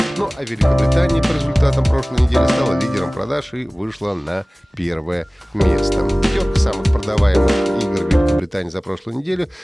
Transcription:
Already playing: D3 D4 F4 C5
0.00 snare
0.16 closed hi-hat
0.31 closed hi-hat
0.47 closed hi-hat
0.61 C2 C3 C4 E4 D5, kick, closed hi-hat
0.78 closed hi-hat
0.92 closed hi-hat
1.09 A#1, closed hi-hat
1.23 snare, closed hi-hat
1.41 closed hi-hat
1.56 C2, kick, closed hi-hat
1.73 closed hi-hat
1.85 kick, closed hi-hat
2.03 closed hi-hat
2.18 D2, kick, closed hi-hat
2.34 C3 C4 E4 D5, closed hi-hat
2.48 snare, closed hi-hat
2.66 closed hi-hat
2.81 closed hi-hat
2.97 closed hi-hat
5.59 G1 G3 D4 F4 A#4, kick, closed hi-hat
5.78 closed hi-hat
5.92 closed hi-hat
6.09 F1, closed hi-hat
6.23 snare, closed hi-hat
6.40 closed hi-hat
6.56 G1, kick, closed hi-hat
6.73 closed hi-hat
6.85 kick, closed hi-hat
7.03 closed hi-hat
7.18 C2, kick, closed hi-hat
7.34 G3 D4 F4 A#4, closed hi-hat
7.48 snare, closed hi-hat
7.66 closed hi-hat
7.81 closed hi-hat
7.97 closed hi-hat
8.11 D2 D3 D4 F4 C5, kick, closed hi-hat
8.29 closed hi-hat

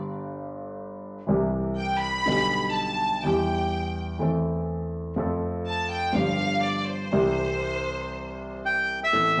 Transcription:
Already playing: G1 G2 D3 G3 B3 G4
1.27 C2 C3 E3 G3 C4 G4
1.77 G5
2.00 B5
2.26 B1 B2 D3 G3 B3
2.30 G4
2.72 A5
3.21 E3 G3 G5
3.26 E2 E3 B3 G4
4.19 E2 E3 A3 C4 A4
5.16 F2 F3 A3 C4 A4
5.68 A5
5.91 G5
6.13 G1 G2 F3 B3 D4 F5
6.17 G4
6.63 D5
6.88 C5
7.11 C2 C3 E3 G3 C4 G4
8.66 G5
9.04 E5
9.12 A1 A2 E3 B3 C4 A4
9.37 E3

